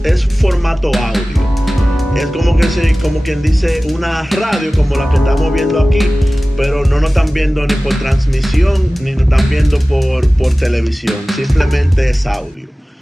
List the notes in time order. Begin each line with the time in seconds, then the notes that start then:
Already playing: A3 C#4 F#4 G#4
0.09 F#1, kick, closed hi-hat
0.30 closed hi-hat, open hi-hat
0.41 F#1, kick, closed hi-hat
0.51 closed hi-hat
0.93 snare, closed hi-hat
1.15 snare
1.35 F#1 A3 C#4 F#4 B4, kick, closed hi-hat
1.57 closed hi-hat
1.67 snare
1.75 B1 B3 D4 F#4, kick, closed hi-hat
1.81 B4
1.99 closed hi-hat
2.10 D3
2.20 closed hi-hat
2.41 B1, kick
2.52 B1, kick
2.62 snare, closed hi-hat
2.84 B1, kick, closed hi-hat
2.89 closed hi-hat
2.94 closed hi-hat
2.99 closed hi-hat
3.05 closed hi-hat
3.26 closed hi-hat
3.47 B1, kick, closed hi-hat
3.68 closed hi-hat, open hi-hat
3.75 closed hi-hat
3.82 closed hi-hat
3.89 closed hi-hat
4.31 snare, closed hi-hat
4.53 snare
4.73 B1, kick, closed hi-hat
4.94 B3 D4 F#4 B4, closed hi-hat
5.05 D2
5.13 F#1 A3 C#4 F#4, kick, closed hi-hat
5.19 G#4
5.37 closed hi-hat
5.58 closed hi-hat
5.79 F#1, kick
5.90 F#1, kick
6.00 snare, closed hi-hat
6.22 F#1, kick, closed hi-hat
6.27 closed hi-hat
6.32 closed hi-hat
6.37 closed hi-hat
6.43 closed hi-hat
6.64 closed hi-hat
6.85 F#1, kick, closed hi-hat
7.06 closed hi-hat, open hi-hat
7.17 F#1, kick, closed hi-hat
7.27 closed hi-hat
7.69 snare, closed hi-hat
7.91 snare
8.12 F#1, kick, closed hi-hat
8.33 closed hi-hat
8.44 snare
8.54 C#2, kick, closed hi-hat
8.75 closed hi-hat
8.86 F3
8.96 closed hi-hat
9.17 C#2, kick
9.28 C#2, kick
9.38 snare, closed hi-hat
9.60 C#2, kick, closed hi-hat
9.65 closed hi-hat
9.70 closed hi-hat
9.75 closed hi-hat
9.81 closed hi-hat
10.02 closed hi-hat
10.23 C#2, kick, closed hi-hat
10.44 closed hi-hat, open hi-hat
10.51 closed hi-hat
10.58 closed hi-hat
10.65 closed hi-hat
11.07 snare, closed hi-hat
11.29 snare
11.50 C#2, kick, closed hi-hat
11.60 cross-stick
11.71 closed hi-hat
11.82 F2
11.92 F#1, kick, closed hi-hat
12.13 closed hi-hat
12.34 closed hi-hat